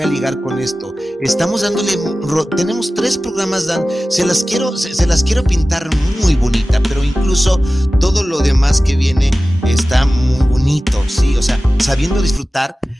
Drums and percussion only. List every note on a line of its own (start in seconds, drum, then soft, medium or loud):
4.99 kick loud
5.46 kick medium
5.92 kick medium
5.92 cross-stick medium
5.92 snare loud
6.23 kick medium
6.54 snare medium
6.69 kick loud
6.85 cross-stick medium
6.85 snare loud
7.47 kick loud
7.93 kick loud
8.55 kick medium
8.70 kick medium
9.17 kick loud
9.32 snare medium
9.79 cross-stick medium
9.79 snare loud
9.94 kick loud
10.41 kick medium
10.87 kick medium
10.87 cross-stick medium
10.87 snare loud
11.18 kick medium
11.49 snare medium
11.64 kick loud
11.80 cross-stick medium
11.80 snare loud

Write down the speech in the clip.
a ligar con esto. Estamos dándole, tenemos tres programas, Dan, se las quiero, se, las quiero pintar muy bonita, pero incluso todo lo demás que viene está muy bonito, ¿sí? O sea, sabiendo disfrutar